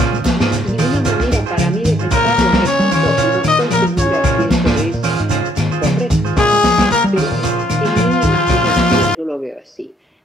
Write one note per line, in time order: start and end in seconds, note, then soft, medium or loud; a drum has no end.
0.00 0.20 A#2 loud
0.00 0.19 C#3 loud
0.00 0.16 C#4 medium
0.00 0.16 F4 medium
0.00 0.17 G#4 medium
0.00 0.17 C5 medium
0.13 high conga medium
0.13 shekere soft
0.24 0.46 F3 medium
0.24 kick medium
0.24 snare medium
0.24 closed hi-hat soft
0.24 high conga loud
0.24 shekere medium
0.40 0.61 G#2 medium
0.40 0.56 F4 soft
0.40 0.55 G#4 medium
0.40 0.55 C5 medium
0.40 snare medium
0.40 claves medium
0.40 shekere soft
0.52 0.72 C#3 medium
0.52 snare soft
0.52 closed hi-hat medium
0.52 high conga soft
0.52 shekere medium
0.67 0.88 A#2 loud
0.67 shekere soft
0.78 0.98 D#3 medium
0.78 0.96 F4 medium
0.78 0.96 G#4 medium
0.78 0.96 C5 medium
0.78 muted clean electric guitar stroke medium
0.78 open hi-hat medium
0.78 low conga medium
0.78 claves medium
0.78 shekere medium
0.93 1.14 G#2 medium
0.93 closed hi-hat soft
0.93 shekere soft
1.05 1.25 C#3 medium
1.05 1.22 C#4 medium
1.05 1.23 F4 medium
1.05 1.23 G#4 medium
1.05 1.23 C5 medium
1.05 closed hi-hat medium
1.05 shekere loud
1.20 kick medium
1.20 snare soft
1.20 shekere soft
1.32 1.43 G#2 medium
1.32 kick medium
1.32 closed hi-hat medium
1.32 high conga medium
1.32 claves medium
1.32 shekere medium
1.46 1.62 F4 soft
1.46 1.62 G#4 medium
1.46 1.61 C5 medium
1.46 shekere soft
1.58 1.70 C#3 medium
1.58 1.78 F3 medium
1.58 closed hi-hat medium
1.58 high conga medium
1.58 claves medium
1.58 shekere medium
1.73 shekere soft
1.84 2.06 G#2 medium
1.84 2.05 D#3 medium
1.84 closed hi-hat medium
1.84 high conga medium
1.84 low conga medium
1.84 shekere medium
1.99 2.11 F4 soft
1.99 2.11 G#4 soft
1.99 2.11 C5 soft
1.99 shekere soft
2.11 2.32 A#2 medium
2.11 2.31 C#3 loud
2.11 2.62 A#3 medium
2.11 2.29 C#4 medium
2.11 2.29 F4 medium
2.11 2.29 G#4 medium
2.11 2.62 A#4 loud
2.11 2.29 C5 medium
2.11 kick medium
2.11 closed hi-hat medium
2.11 claves medium
2.11 shekere medium
2.26 snare soft
2.26 high conga medium
2.26 shekere soft
2.38 2.58 F3 medium
2.38 kick medium
2.38 snare medium
2.38 closed hi-hat medium
2.38 high conga loud
2.38 shekere medium
2.53 2.62 G3 medium
2.53 2.68 F4 soft
2.53 2.68 G#4 soft
2.53 2.68 C5 medium
2.53 kick medium
2.53 snare medium
2.53 claves medium
2.53 shekere soft
2.64 2.84 C#3 medium
2.64 2.91 C#4 medium
2.64 2.91 C#5 loud
2.64 muted fingered electric bass stroke soft
2.64 snare soft
2.64 closed hi-hat medium
2.64 shekere medium
2.79 2.89 G3 medium
2.79 shekere soft
2.91 3.11 D#3 medium
2.91 3.08 C#4 medium
2.91 3.42 C#4 medium
2.91 3.09 F4 medium
2.91 3.09 G#4 medium
2.91 3.09 C5 medium
2.91 3.43 C#5 loud
2.91 open hi-hat medium
2.91 low conga medium
2.91 claves medium
2.91 shekere medium
3.05 3.36 A#2 loud
3.05 shekere soft
3.17 3.37 C#3 medium
3.17 3.35 C#4 medium
3.17 3.35 F4 medium
3.17 3.35 C5 medium
3.17 muted clean electric guitar stroke medium
3.17 closed hi-hat medium
3.17 shekere medium
3.32 shekere soft
3.43 3.56 A#2 loud
3.43 3.64 D#3 medium
3.43 3.58 D#4 medium
3.43 closed hi-hat medium
3.43 high conga medium
3.43 claves medium
3.43 shekere medium
3.48 3.59 D#5 loud
3.59 3.75 F4 soft
3.59 3.75 G#4 soft
3.59 3.74 C5 medium
3.59 snare soft
3.59 closed hi-hat soft
3.59 shekere soft
3.70 3.83 A#2 loud
3.70 3.90 F3 loud
3.70 3.85 A#3 medium
3.70 3.85 A#4 medium
3.70 snare soft
3.70 closed hi-hat medium
3.70 high conga medium
3.70 claves medium
3.70 shekere medium
3.86 muted fingered electric bass stroke soft
3.86 shekere soft
3.97 4.09 G#2 medium
3.97 4.48 C#4 medium
3.97 4.48 C#5 medium
3.97 kick medium
3.97 closed hi-hat medium
3.97 high conga medium
3.97 low conga medium
3.97 shekere medium
4.12 4.23 F4 soft
4.12 4.24 G#4 soft
4.12 4.24 C5 medium
4.12 shekere soft
4.23 4.45 A#2 medium
4.23 4.44 C#3 loud
4.23 4.41 C#4 medium
4.23 4.41 F4 medium
4.23 4.42 G#4 medium
4.23 4.42 C5 medium
4.23 kick medium
4.23 closed hi-hat medium
4.23 high conga soft
4.23 claves medium
4.23 shekere medium
4.39 high conga medium
4.39 shekere soft
4.50 4.70 F3 medium
4.50 kick medium
4.50 snare medium
4.50 closed hi-hat medium
4.50 high conga loud
4.50 shekere medium
4.65 4.86 G#2 medium
4.65 4.81 F4 medium
4.65 4.81 G#4 medium
4.65 4.80 C5 medium
4.65 kick medium
4.65 snare medium
4.65 claves medium
4.65 shekere soft
4.76 4.97 C#3 medium
4.76 closed hi-hat medium
4.76 shekere medium
4.92 5.14 A#2 loud
4.92 shekere soft
5.03 5.21 C#4 medium
5.03 5.21 F4 medium
5.03 5.21 G#4 medium
5.03 5.21 C5 medium
5.03 open hi-hat medium
5.03 low conga medium
5.03 claves medium
5.03 shekere medium
5.18 5.40 G#2 medium
5.18 closed hi-hat soft
5.18 shekere soft
5.30 5.50 C#3 medium
5.30 5.47 C#4 medium
5.30 5.48 F4 medium
5.30 5.48 G#4 medium
5.30 5.48 C5 medium
5.30 closed hi-hat medium
5.30 high conga soft
5.30 shekere medium
5.45 shekere soft
5.56 5.69 G#2 medium
5.56 5.77 D#3 medium
5.56 snare soft
5.56 closed hi-hat medium
5.56 high conga medium
5.56 claves medium
5.56 shekere medium
5.72 5.87 F4 soft
5.72 5.87 G#4 medium
5.72 5.87 C5 medium
5.72 shekere soft
5.83 5.95 C#3 loud
5.83 6.03 F3 medium
5.83 snare soft
5.83 closed hi-hat medium
5.83 high conga medium
5.83 claves medium
5.83 shekere medium
5.98 shekere soft
6.10 6.31 G#2 medium
6.10 6.30 D#3 medium
6.10 kick medium
6.10 closed hi-hat medium
6.10 high conga medium
6.10 low conga medium
6.10 shekere medium
6.25 6.36 F4 soft
6.25 6.36 G#4 soft
6.25 6.37 C5 medium
6.25 shekere soft
6.37 6.58 A#2 loud
6.37 6.57 C#3 loud
6.37 6.87 G#3 loud
6.37 6.54 C#4 medium
6.37 6.54 F4 medium
6.37 6.88 G#4 loud
6.37 6.55 C5 medium
6.37 muted clean electric guitar stroke medium
6.37 kick medium
6.37 snare soft
6.37 closed hi-hat medium
6.37 claves medium
6.37 shekere medium
6.52 high conga medium
6.52 shekere soft
6.63 6.83 F3 medium
6.63 kick medium
6.63 snare medium
6.63 closed hi-hat medium
6.63 high conga loud
6.63 shekere medium
6.78 6.87 G3 loud
6.78 6.94 F4 soft
6.78 6.93 G#4 medium
6.78 6.93 C5 medium
6.78 kick medium
6.78 snare medium
6.78 claves medium
6.78 shekere soft
6.89 7.10 C#3 medium
6.89 7.04 A#3 loud
6.89 7.03 A#4 loud
6.89 muted fingered electric bass stroke soft
6.89 closed hi-hat medium
6.89 shekere medium
7.04 7.14 G3 medium
7.04 shekere soft
7.16 7.37 D#3 medium
7.16 9.15 F3 medium
7.16 7.33 C#4 medium
7.16 7.34 F4 medium
7.16 9.15 F4 loud
7.16 7.34 G#4 medium
7.16 7.34 C5 medium
7.16 open hi-hat medium
7.16 low conga medium
7.16 claves medium
7.16 shekere medium
7.31 7.62 A#2 medium
7.31 shekere soft
7.43 7.63 C#3 medium
7.43 7.60 C#4 medium
7.43 7.60 F4 medium
7.43 7.61 G#4 medium
7.43 7.61 C5 medium
7.43 closed hi-hat medium
7.43 high conga soft
7.43 shekere loud
7.59 shekere soft
7.69 7.82 A#2 medium
7.69 7.90 D#3 medium
7.69 closed hi-hat medium
7.69 high conga medium
7.69 claves medium
7.69 shekere medium
7.85 8.00 F4 soft
7.85 8.00 G#4 medium
7.85 7.99 C5 medium
7.85 snare soft
7.85 closed hi-hat soft
7.85 shekere soft
7.96 8.08 A#2 loud
7.96 8.17 F3 medium
7.96 closed hi-hat medium
7.96 high conga medium
7.96 claves medium
7.96 shekere medium
8.11 muted fingered electric bass stroke soft
8.11 shekere soft
8.22 8.35 G#2 medium
8.22 8.43 D#3 medium
8.22 kick medium
8.22 closed hi-hat medium
8.22 low conga medium
8.22 shekere medium
8.36 8.49 G#4 medium
8.36 8.49 C5 medium
8.36 shekere soft
8.40 8.49 F4 soft
8.47 8.70 A#2 loud
8.47 8.69 C#3 loud
8.47 8.67 C#4 medium
8.47 8.67 F4 medium
8.47 8.67 G#4 medium
8.47 8.67 C5 medium
8.47 kick loud
8.47 closed hi-hat medium
8.47 claves medium
8.47 shekere medium
8.63 snare soft
8.63 high conga medium
8.63 shekere soft
8.74 8.96 F3 medium
8.74 muted fingered electric bass stroke soft
8.74 kick medium
8.74 snare medium
8.74 closed hi-hat medium
8.74 high conga loud
8.74 shekere medium
8.90 9.12 G#2 loud
8.90 9.07 F4 soft
8.90 9.06 G#4 medium
8.90 9.06 C5 medium
8.90 snare medium
8.90 claves medium
8.90 shekere soft
9.01 9.15 C#3 medium
9.01 closed hi-hat medium
9.01 shekere medium